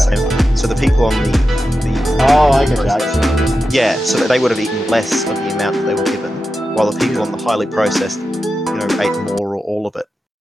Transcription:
Already playing: E1 E4 B4 G5
0.16 A4, open hi-hat
0.30 E1 G3 B3 E4 A4 B4, closed hi-hat
0.39 kick, snare, closed hi-hat
0.54 E1
0.63 open hi-hat
0.78 closed hi-hat
0.87 A4, kick, closed hi-hat
1.01 G1
1.11 G3 B3 E4 B4, open hi-hat
1.25 E1, closed hi-hat
1.34 kick, snare, closed hi-hat
1.48 E1 G3 B3 E4 B4
1.58 open hi-hat
1.72 closed hi-hat
1.81 E1, closed hi-hat
1.95 snare
2.05 A4, open hi-hat
2.19 G3 B3 E4 B4, closed hi-hat
2.29 G1, snare, closed hi-hat
2.52 G4, open hi-hat
2.67 E1, closed hi-hat
2.76 closed hi-hat
3.00 G3 B3 E4 B4, open hi-hat
3.14 D2, closed hi-hat
3.23 snare, closed hi-hat
3.37 G3 B3 E4 B4, closed hi-hat
3.47 E1, open hi-hat
3.61 closed hi-hat
3.70 E3 G3 B3 E4 G4, closed hi-hat, downlifter
3.94 A4
4.06 G3 B3 E4 A4 B4, closed hi-hat
4.17 snare, closed hi-hat
4.55 closed hi-hat
4.65 A4, closed hi-hat
4.88 G3 B3 E4 B4, closed hi-hat
5.03 closed hi-hat
5.12 G4, snare, closed hi-hat
5.26 G3 B3 E4 B4, closed hi-hat
5.36 closed hi-hat
5.50 closed hi-hat
5.59 closed hi-hat
5.73 snare
5.83 G4
5.97 G3 B3 E4 G4 B4, closed hi-hat
6.06 snare, closed hi-hat
6.44 closed hi-hat
6.54 E4, closed hi-hat
6.68 E4
6.78 G3 B3 E4 B4, closed hi-hat
6.92 closed hi-hat
7.01 snare, closed hi-hat
7.15 G3 B3 E4 B4, closed hi-hat
7.25 closed hi-hat
7.39 closed hi-hat
7.48 A4, closed hi-hat
7.72 A4
7.86 G3 B3 E4 A4 B4, closed hi-hat
7.95 snare, closed hi-hat
8.34 closed hi-hat
8.43 A4, closed hi-hat
8.67 G3 B3 E4 B4, closed hi-hat
8.81 closed hi-hat
8.90 snare, closed hi-hat
9.04 G3 B3 E4 B4, closed hi-hat
9.14 closed hi-hat
9.28 closed hi-hat

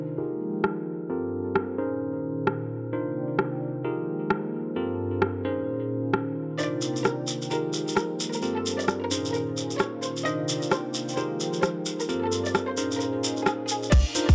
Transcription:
Already playing: C3 D#3 A#3 D4 D#4 F4 G4 A#4 C5 D5
0.18 F3 G#3 D#4 F4 G4 G#4 A#4 C5 G5
0.64 cross-stick
1.10 G2 C4 D4 F4 G4 A4 A#4 A5
1.55 cross-stick
1.78 A#2 D#3 C#4 D#4 G#4 A#4 C5
2.47 cross-stick
2.93 C3 A#3 D4 D#4 F4 A#4 C5 D5 G5
3.39 cross-stick
3.85 F3 G#3 D#4 F4 G4 G#4 A#4 C5
4.30 cross-stick
4.76 G2 C4 D4 F4 G4 A4 A#4 A5
5.22 cross-stick
5.45 A#2 D#3 C#4 D#4 G#4 A#4 C5
6.13 cross-stick
6.59 C3 A#3 D4 D#4 F4 A#4 C5 D5 G5, shekere
6.82 shekere
6.96 shekere
7.04 A#4, cross-stick, shekere
7.27 shekere
7.42 shekere
7.51 F3 G#3 A#3 D#4 F4 G4 G#4 A#4 C5, shekere
7.73 shekere
7.88 shekere
7.97 A#4, cross-stick, shekere
8.20 shekere
8.33 A#4, shekere
8.42 G2 C4 D4 F4 G4 A4 A#4 A5, shekere
8.56 A4
8.66 shekere
8.79 D5, shekere
8.88 cross-stick, shekere
9.02 A#4
9.11 A#2 D#3 C#4 D#4 G#4 A#4 C5, shekere
9.25 shekere
9.34 A#4, shekere
9.57 shekere
9.70 shekere
9.79 C#5, cross-stick, shekere
10.03 C5, shekere
10.17 shekere
10.26 C3 A#3 D4 D#4 F4 A#4 C5 D5 D#5 G5, shekere
10.49 shekere
10.62 shekere
10.71 C5, cross-stick, shekere
10.94 shekere
11.09 shekere
11.17 F3 G#3 D#4 F4 G4 G#4 A#4 C5, shekere
11.40 shekere
11.53 shekere
11.63 C5, cross-stick, shekere
11.86 shekere
12.00 A#4, shekere
12.09 G2 A#3 C4 D4 F4 G4 A4 A#4 A5, shekere
12.23 A4
12.32 shekere
12.45 D5, shekere
12.54 cross-stick, shekere
12.69 C5
12.77 A#2 C#4 D#4 G#4 A#4 C5, shekere
12.91 shekere
13.00 A#4, shekere
13.24 shekere
13.37 shekere
13.46 G#4, cross-stick, shekere
13.68 G#4, shekere
13.83 shekere
13.92 C2 D4 D#4 F4 A#4 D5, kick, closed hi-hat, crash, shekere
14.15 D4 D#4 F4 A#4 C5, open hi-hat, shekere
14.29 kick, shekere

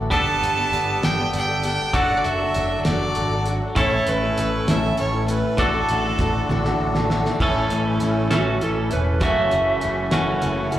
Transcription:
Already playing: A1 D3 D4 F#4 A4
0.11 G1 G3 A3 B3 D4 G4 A4 A5, kick, closed hi-hat
0.26 B3 D4
0.42 G1, closed hi-hat
0.56 B3 D4 A4
0.71 G1 G3 B3 D4 A4, closed hi-hat
1.02 G1 G3 B3 D4 A4 G5, snare, closed hi-hat
1.18 B3 D4 A4
1.33 G1 G5, closed hi-hat
1.48 B3 D4 A4
1.63 G3 B3 D4 A4 G5, closed hi-hat
1.93 F#1 F#3 A3 D4 F#4 A4 F#5, kick, closed hi-hat
2.10 D4 F#4 A4
2.17 D5
2.24 F#1 E5, closed hi-hat
2.40 D4 F#4 A4
2.54 F#1 F#3 D4 F#4 A4, closed hi-hat
2.85 F#1 F#3 D4 F#4 A4 D5, snare, closed hi-hat
3.01 D4 F#4 A4
3.15 G#1, closed hi-hat
3.32 D4 F#4 A4
3.46 F#3 D4 F#4 A4, closed hi-hat
3.75 A1 A2 A3 C#4 E4 A4 C#5, kick, closed hi-hat
3.93 C#4 E4 A4
4.07 A1 B4, closed hi-hat
4.23 C#4 E4 A4
4.38 A1 A3 C#4 E4 A4, closed hi-hat
4.67 A1 A2 A3 C#4 E4 A4 E5, snare, closed hi-hat
4.83 C#4 E4 A4
4.97 A1 C#5, closed hi-hat
5.12 C#4 E4 A4
5.28 A3 C#4 E4 A4 B4, closed hi-hat
5.57 A1 A2 D3 A3 D4 F#4 A4, kick, closed hi-hat
5.74 D4 F#4 A4
5.89 A1, closed hi-hat
6.04 D4 F#4 A4
6.17 A1 D3 D4 F#4 A4, kick, closed hi-hat
6.49 A1 A2 D3 D4 F#4 A4, high tom
6.65 D4 F#4 A4, snare
6.80 A1
6.95 D4 F#4 A4, snare
7.10 D3 D4 F#4 A4, snare
7.25 snare
7.40 A1 A2 E3 A3 C#4 E4 A4, kick, crash
7.69 A1 A3 C#4 E4, closed hi-hat
8.00 A1 E3 A3 C#4 E4, closed hi-hat
8.31 A1 A2 E3 A3 C#4 E4 F#4 A4, snare, closed hi-hat
8.61 A1 E3 A3 C#4 E4 A4, closed hi-hat
8.91 E1 A3 C#4 E4 B4, closed hi-hat
9.20 F#1 F#2 C#3 E3 A3 C#4 E4 F#4, kick, closed hi-hat
9.24 A3 E5
9.51 F#1 E3 A3 C#4 F#4, closed hi-hat
9.81 F#1 E3 A3 C#4 F#4, closed hi-hat
10.11 F#1 F#2 C#3 E3 A3 C#4 F#4, snare, closed hi-hat
10.41 F#1 E3 A3 C#4 F#4, closed hi-hat
10.71 F#1 E3 A3 C#4 F#4, closed hi-hat

